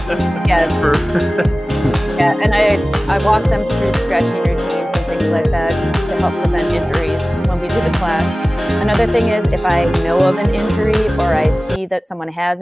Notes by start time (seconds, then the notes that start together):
Already playing: F3 G#3 C4 D#4 G5 C6
0.07 F4 G4 G#4 C5
0.19 F2, open hi-hat
0.44 muted clean electric guitar stroke, kick
0.57 F4 G4 G#4 D#5
0.70 F2 G#4, open hi-hat
0.83 C2
0.95 D#2 F4, kick, clap
1.08 F4 G4 G#4 D#5
1.20 F2 G#4, open hi-hat
1.45 C#2, kick
1.68 C#2 C#4 F4 G#4 C5, open hi-hat
1.82 G#1 F3 G#3 C#4 G#4 C5
1.95 G#4, kick, clap
2.07 C#4 F4 G#4 C5
2.20 C#3, open hi-hat
2.45 A#4, muted clean electric guitar stroke, kick
2.57 C#4 F4 G#4 C#5, open hi-hat
2.70 F2, open hi-hat
2.83 C#2
2.94 G#4, kick, clap
3.08 C#2 C#4 F4 G#4 C#5
3.19 C#4 G#4 A#4 C5, open hi-hat
3.33 A#2
3.45 A#1 C5, kick
3.69 A#1 C#4 G#4 A#4 D#5, open hi-hat
3.83 G#1 F3 A#3 C#4 G#4 C5
3.95 A#4, kick, clap
4.08 C#4 G#4 A#4 C5
4.20 A#2, open hi-hat
4.45 kick
4.58 C#4 G#4 A#4 C5
4.70 C#5 G5, open hi-hat
4.94 C5 F5, kick, clap
5.07 C#4 G#4 A#4 C#5
5.20 G#2 A#4 D#5, open hi-hat
5.45 F1 F4 G#4 F5, kick
5.69 F1 F4 G4 G#4 D#5, open hi-hat
5.82 D#2 F3 G#3 C4 D#4 G5
5.95 G4, kick, clap
6.07 F4 G4 G#4 D#5
6.19 F2, open hi-hat
6.34 F4
6.45 F4, kick
6.57 F4 G4 G#4 D#5, open hi-hat
6.69 G#1 G4, open hi-hat
6.83 F1
6.95 G4, kick, clap
7.07 F1 F4 G4 G#4 D#5
7.20 C5, open hi-hat
7.33 F2
7.44 F1, kick
7.69 F1 F4 G4 G#4 D#5, open hi-hat
7.82 D#2 F3 G#3 C4 D#4 G5
7.94 kick, clap
8.07 F4 G4 G#4 D#5
8.19 F2, open hi-hat
8.44 muted clean electric guitar stroke, kick
8.58 F4 G4 G#4 D#5
8.69 F2 G#4, open hi-hat
8.83 C2
8.95 D#2 F4, kick, clap
9.07 F4 G4 G#4 D#5
9.19 F2 G#4, open hi-hat
9.45 C#2, kick
9.69 C#2 C#4 F4 G#4 C5, open hi-hat
9.82 G#1 F3 G#3 C#4 G#4 C5
9.95 G#4, kick, clap
10.08 C#4 F4 G#4 C5
10.19 C#3, open hi-hat
10.44 A#4, muted clean electric guitar stroke, kick
10.57 C#4 F4 G#4 A#4, open hi-hat
10.70 F2, open hi-hat
10.83 C#2
10.94 G#4, kick, clap
11.07 C#2 C#4 F4 G#4 C5
11.19 C#4 G#4 A#4 C5, open hi-hat
11.33 A#2
11.45 A#1 C5, kick
11.69 A#1 C#4 G#4 A#4 C#5, open hi-hat